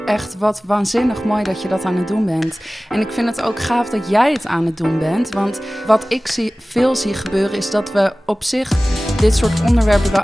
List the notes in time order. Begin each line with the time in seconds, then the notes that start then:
Already playing: B3 D4 F#4 A4
0.97 C4 E4 G4 A4
1.45 C4 E4 G4 A4, finger snap
2.42 finger snap
2.91 C4 E4 G4 A4
3.39 C4 E4 G4 A4, finger snap
4.36 finger snap
4.84 C4 D4 F#4 A4
5.32 C4 D4 F#4 B4, finger snap
6.29 finger snap
6.78 C4 D4 F#4 A4
7.26 C4 D4 F#4 A4, finger snap
8.71 E1 D3 G3 B3 D4 E4 G4, kick, crash, downlifter, shaker
8.84 closed hi-hat, shaker
8.96 open hi-hat, shaker
9.08 G1, closed hi-hat, shaker
9.20 kick, clap, shaker
9.33 E1, closed hi-hat, shaker
9.44 E2, open hi-hat, shaker
9.57 closed hi-hat, shaker
9.68 kick, shaker
9.81 closed hi-hat, shaker
9.92 E1, open hi-hat, shaker
10.05 closed hi-hat, shaker